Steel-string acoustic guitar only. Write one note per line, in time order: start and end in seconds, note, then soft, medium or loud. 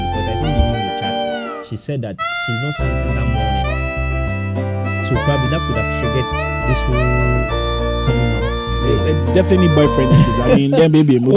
0.00 0.12 C4 soft
0.00 0.13 F4 soft
0.00 0.13 A4 medium
0.12 0.27 F3 medium
0.12 0.28 C4 medium
0.12 0.27 F4 medium
0.12 0.25 A4 medium
0.27 0.42 C4 soft
0.27 0.42 F4 soft
0.27 0.42 A4 soft
0.41 0.71 G2 medium
0.41 0.72 D3 medium
0.41 0.70 G3 medium
0.41 0.71 A#3 medium
0.41 0.71 D4 medium
0.41 0.72 G4 medium
0.71 0.87 G3 medium
0.71 0.87 A#3 medium
0.71 0.86 D4 medium
0.71 0.86 G4 medium
0.87 1.02 G3 soft
0.87 1.02 A#3 soft
0.87 1.02 D4 medium
0.87 1.02 G4 soft
1.02 1.32 G2 medium
1.02 1.32 D3 medium
1.02 1.29 G3 medium
1.02 1.31 A#3 medium
1.02 1.32 D4 medium
1.02 1.32 G4 medium
1.31 1.46 G3 medium
1.31 1.46 A#3 medium
1.31 1.45 D4 medium
1.31 1.44 G4 medium
1.45 1.62 G3 soft
1.45 1.61 A#3 medium
1.45 1.61 D4 medium
1.45 1.60 G4 medium
2.79 3.08 C3 medium
2.79 3.07 G3 medium
2.79 3.08 C4 medium
2.79 3.09 E4 medium
2.79 3.09 G4 loud
3.08 3.38 G3 medium
3.08 3.37 C4 medium
3.08 3.38 E4 medium
3.08 3.38 G4 medium
3.38 3.67 C3 medium
3.38 3.66 G3 medium
3.38 3.67 C4 medium
3.38 3.68 E4 medium
3.38 3.68 G4 medium
3.67 4.11 G3 medium
3.67 4.12 C4 medium
3.67 4.11 E4 medium
3.67 4.09 G4 medium
4.11 4.25 C4 medium
4.11 4.26 E4 medium
4.11 4.26 G4 medium
4.26 4.55 G3 medium
4.26 4.55 C4 medium
4.26 4.56 E4 medium
4.26 4.56 G4 medium
4.55 4.85 C3 medium
4.55 4.83 G3 medium
4.55 4.84 C4 medium
4.55 4.85 E4 medium
4.55 4.86 G4 medium
4.84 4.99 G3 medium
4.84 5.00 C4 medium
4.84 4.99 E4 medium
4.84 4.98 G4 medium
4.99 5.14 C4 soft
4.99 5.14 E4 soft
4.99 5.14 G4 medium
5.13 5.43 D3 medium
5.13 5.42 A3 medium
5.13 5.43 D4 medium
5.13 5.43 E4 medium
5.13 5.44 A4 medium
5.43 5.71 A3 medium
5.43 5.71 D4 medium
5.43 5.71 E4 medium
5.43 5.72 A4 medium
5.71 6.02 D3 medium
5.71 6.01 A3 medium
5.71 6.02 D4 medium
5.71 6.02 E4 medium
5.71 6.03 A4 medium
6.03 6.47 A3 medium
6.03 6.47 D4 medium
6.03 6.46 E4 medium
6.03 6.45 A4 medium
6.46 6.61 D4 medium
6.46 6.61 E4 medium
6.46 6.61 A4 medium
6.61 6.91 A3 medium
6.61 6.91 D4 medium
6.61 6.91 E4 medium
6.61 6.92 A4 medium
6.91 7.21 D3 medium
6.91 7.18 A3 medium
6.91 7.19 D4 medium
6.91 7.20 E4 medium
6.91 7.20 A4 medium
7.19 7.35 A3 medium
7.19 7.35 D4 medium
7.19 7.34 E4 medium
7.19 7.33 A4 medium
7.34 7.50 D4 soft
7.34 7.50 E4 soft
7.34 7.49 A4 medium
7.49 7.79 A#2 medium
7.49 7.79 D3 medium
7.49 7.76 F3 medium
7.49 7.77 A#3 loud
7.49 7.78 D4 medium
7.49 7.79 A#4 loud
7.78 8.06 F3 medium
7.78 8.07 A#3 medium
7.78 8.07 D4 medium
7.78 8.07 A#4 medium
8.07 8.37 A#2 medium
8.07 8.37 D3 medium
8.07 8.37 F3 medium
8.07 8.37 A#3 medium
8.07 8.38 D4 medium
8.07 8.38 A#4 medium
8.38 8.82 F3 medium
8.38 8.82 A#3 medium
8.38 8.81 D4 medium
8.38 8.80 A#4 medium
8.81 8.95 F3 soft
8.81 8.97 A#3 medium
8.81 8.97 D4 medium
8.81 8.97 A#4 medium
8.97 9.25 F3 medium
8.97 9.26 A#3 medium
8.97 9.26 D4 medium
8.97 9.26 A#4 medium
9.26 9.56 A#2 medium
9.26 9.56 D3 medium
9.26 9.54 F3 medium
9.26 9.55 A#3 loud
9.26 9.56 D4 loud
9.26 9.56 A#4 loud
9.55 9.70 F3 medium
9.55 9.70 A#3 medium
9.55 9.70 D4 medium
9.55 9.69 A#4 medium
9.70 9.84 F3 soft
9.70 9.84 A#3 soft
9.70 9.84 D4 medium
9.70 9.85 A#4 medium
9.84 10.14 G2 medium
9.84 10.14 D3 medium
9.84 10.13 G3 medium
9.84 10.13 A#3 medium
9.84 10.15 D4 medium
9.84 10.15 A#4 medium
10.14 10.44 G3 medium
10.14 10.44 A#3 medium
10.14 10.44 D4 medium
10.14 10.44 A#4 medium
10.44 10.54 G2 medium
10.44 10.54 D3 medium
10.44 10.54 G3 medium
10.44 10.54 A#3 medium
10.44 10.54 D4 medium
10.44 10.54 A#4 medium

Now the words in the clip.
Because I think even in the chats, she said that she lost something that morning. So probably that could have triggered this whole coming out. It- it's definitely boyfriend issues. I mean, then maybe a movie.